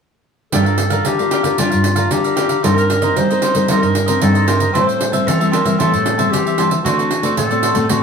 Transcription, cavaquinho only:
0.52 G4 A#4 D5 F5
0.65 A#4 D5 F5
0.77 muted cavaquinho stroke
0.90 A#4 D5 F5
1.18 A#4 D5 F5
1.31 G4 A#4 D5 F5
1.43 A#4 D5 F5
1.58 G4 A#4 D5 F5
1.70 A#4 D5 F5
1.84 muted cavaquinho stroke
1.95 A#4 D5 F5
2.24 A#4 D5 F5
2.36 G4 A#4 D5 F5
2.49 A#4 D5 F5
2.63 D#4 A#4 C5 D#5
2.77 A#4 C5 D#5
3.02 A#4 C5 D#5
3.30 A#4 C5 D#5
3.42 D#4 A#4 C5 D#5
3.54 A#4 C5 D#5
3.68 D#4 A#4 C5 D#5
3.82 A#4 C5 D#5
3.94 muted cavaquinho stroke
4.06 A#4 C5 D#5
4.34 A#4 C5 D#5
4.46 D#4 A#4 C5 D#5
4.60 A#4 C5 D#5
4.73 G4 C5 E5 A5
4.86 C5 E5 A5
5.00 muted cavaquinho stroke
5.12 C5 E5 A5
5.40 C5 E5 A5
5.51 G4 C5 E5 A5
5.64 C5 E5 A5
5.78 G4 C5 E5 A5
5.93 C5 E5 A5
6.06 muted cavaquinho stroke
6.18 C5 E5 A5
6.46 C5 E5 A5
6.57 G4 C5 E5 A5
6.70 C5 E5 A5
6.84 F#4 A4 C5 D5
6.98 A4 C5 D5
7.11 muted cavaquinho stroke
7.23 A4 C5 D5
7.51 A4 C5 D5
7.64 F#4 A4 C5 D5
7.75 A4 C5 D5
7.89 F#4 A4 C5 D5

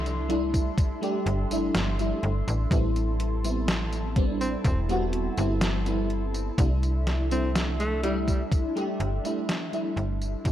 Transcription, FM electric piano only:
Already playing: G3 A3 D4 E4
0.28 G3 A3 D4 E4
1.01 G3 A3 D4 G4
1.51 G3 A3 D4 E4
1.99 G3 A3 D4 E4
2.70 G3 B3 C4 E4
3.44 G3 B3 C4 E4
4.16 G3 B3 C4 D4
4.89 G3 B3 C4 F#4
5.37 G3 B3 C4 E4
5.85 G3 B3 C4 E4
6.58 G3 A3 D4 E4
7.30 G3 A3 D4 E4
8.02 G3 A3 D4 E4
8.75 G3 A3 D4 G4
9.24 G3 A3 D4 E4
9.72 G3 A3 D4 E4
10.44 G3 B3 C4 E4

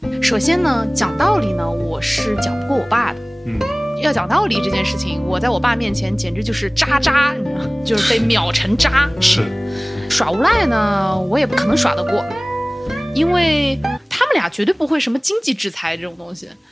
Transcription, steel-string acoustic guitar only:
0.03 D3 C4
0.43 D4
0.63 D3
1.22 D3
1.80 D3
2.18 C4
2.36 G2 B3
2.74 F4
2.96 G2
3.55 G2
4.13 G2
4.53 B3
4.72 D3 C4
5.10 D4
5.31 D3
5.88 D3
6.47 D3
6.87 C4
7.06 D3 C4
7.45 D4
7.63 D3
8.22 D3
8.79 E3
9.16 F#3
9.36 G2 G3 B3 F4 G4
9.75 F4
9.95 G2
10.52 G2
11.12 G2
11.50 B3
11.69 G2 B3
12.07 F4
12.28 G2
12.86 G2
13.43 G2
13.83 B3

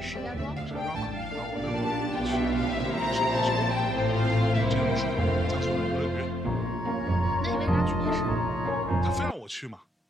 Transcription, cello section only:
Already playing: E2
0.35 D2
0.95 A2
1.55 A#2
2.15 B2
2.73 A#2
3.93 A2
4.54 C3
5.18 F2
6.46 A#2
7.07 F2
7.68 F2
8.27 A#2
8.89 F2

